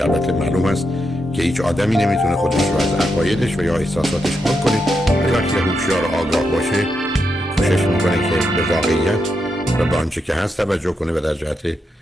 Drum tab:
HH |------------|------------|x-x-x-x-x-x-|x-x-x-x-x-x-|
SD |------------|ooo----ooooo|------r-----|------r-----|
BD |------------|------------|o---------o-|o-----------|